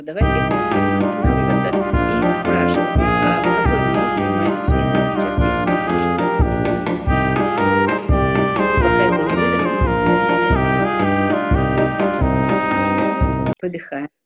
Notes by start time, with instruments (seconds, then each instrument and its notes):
0.21 tuba C2, alto saxophone D#4, cornet G4, davul low
0.49 euphonium G3, trombone D#4, cornet G#4, davul high
0.54 alto saxophone F4
0.62 davul high
0.72 tuba G2, alto saxophone D#4, cornet G4, davul high
1.00 euphonium G3, alto saxophone D4, trombone D#4, cornet F4, davul high
1.12 davul high
1.23 tuba C2, alto saxophone D#4, cornet G4, davul low
1.49 euphonium G3, trombone D#4, davul high
1.71 euphonium G3, alto saxophone D4, trombone D#4, cornet F4, davul high
1.76 alto saxophone D#4, cornet G4
1.81 alto saxophone D4, cornet F4
1.92 tuba A#1, alto saxophone D4, cornet F4, davul low
2.21 euphonium F3, trombone D4, alto saxophone D#4, cornet G4, davul high
2.34 davul high
2.44 tuba F2, alto saxophone D4, cornet F4, davul high
2.74 euphonium F3, trombone D4, alto saxophone D#4, cornet G4, davul high
2.86 davul high
2.95 tuba A#1, alto saxophone F4, cornet G#4, davul low
3.23 euphonium F3, trombone D4, davul high
3.43 euphonium F3, trombone D4, alto saxophone G4, cornet A#4, davul high
3.63 tuba C2, cornet G4, davul low
3.69 alto saxophone D#4
3.94 euphonium G3, trombone D#4, alto saxophone F4, cornet G#4, davul high
4.07 davul high
4.16 tuba G2, alto saxophone D#4, cornet G4, davul high
4.44 euphonium G3, trombone D#4, davul high
4.48 alto saxophone D4, cornet F4
4.57 davul high
4.68 tuba C2, alto saxophone D#4, cornet G4, davul low
4.94 euphonium G3, trombone D#4, davul high
5.15 euphonium G3, alto saxophone D4, trombone D#4, cornet F4
5.36 tuba A#1, alto saxophone D4, cornet F4, davul low
5.66 euphonium F3, trombone D4, alto saxophone D#4, cornet G4, davul high
5.79 davul high
5.88 tuba F2, alto saxophone F4, cornet G#4, davul high
6.18 euphonium F3, trombone D4, cornet A#4, davul high
6.22 alto saxophone G4
6.39 tuba A#1, cornet G4, davul low
6.44 alto saxophone D4
6.52 davul high
6.65 euphonium F3, trombone D4, davul high
6.77 davul high
6.85 euphonium F3, trombone D4, davul high
6.96 davul high
7.06 tuba C2, alto saxophone D#4, cornet G4, davul low
7.36 euphonium G3, trombone D#4, cornet G#4, davul high
7.41 alto saxophone F4
7.58 tuba G2, alto saxophone G4, cornet A#4, davul high
7.87 euphonium G3, trombone D#4, alto saxophone G#4, cornet C5, davul high
7.99 davul high
8.09 tuba C2, alto saxophone G4, cornet D5, davul low
8.35 euphonium G3, trombone D#4, davul high
8.56 euphonium G3, trombone D#4, alto saxophone G#4, cornet C5, davul high
8.77 tuba A#1, alto saxophone F4, davul low
8.82 cornet A#4
9.07 euphonium F3, trombone D4, alto saxophone G#4
9.11 alto saxophone G4, cornet C5
9.17 alto saxophone G#4, cornet A#4
9.27 tuba F2, cornet C5, davul high
9.31 alto saxophone A#4
9.37 cornet D5
9.58 euphonium F3, trombone D4, alto saxophone G#4, davul high
9.66 cornet C5
9.70 davul high
9.81 tuba A#1, alto saxophone F4, davul low
9.87 cornet A#4
10.05 euphonium F3, trombone D4, davul high
10.27 euphonium F3, trombone D4, davul high
10.50 tuba C2, alto saxophone D#4, davul low
10.56 cornet G4
10.78 euphonium G3, trombone D#4, alto saxophone F4
10.85 cornet G#4
10.90 davul high
10.99 tuba G2, alto saxophone D#4, davul high
11.05 cornet G4
11.28 euphonium G3, trombone D#4, davul high
11.33 alto saxophone D4, cornet F4
11.41 davul high
11.51 tuba C2, davul low
11.55 alto saxophone D#4, cornet G4
11.76 euphonium G3, trombone D#4, davul high
11.98 euphonium G3, trombone D#4, cornet F4, davul high
12.02 alto saxophone D4
12.18 tuba C2, alto saxophone C4, cornet D#4, davul low
12.36 davul high
12.49 euphonium G3, trombone D#4, davul high
12.70 tuba G2, davul high
12.85 davul high
12.98 euphonium G3, trombone D#4, davul high
13.10 davul high
13.21 tuba C2, davul low
13.33 davul high
13.46 euphonium G3, trombone D#4, davul high